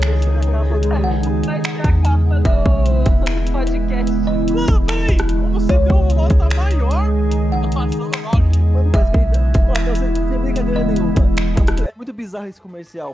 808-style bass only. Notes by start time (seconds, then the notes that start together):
Already playing: C#2
1.03 B1
1.23 C#2
1.84 E2
2.45 E1
2.66 B1
3.06 E1
4.68 E1
5.09 E1
5.69 C#2
5.90 C#2
6.30 C#2
7.52 B1
7.72 C#2
8.33 E2
8.94 E1
9.14 B1
9.55 E1
11.17 E1
11.57 E1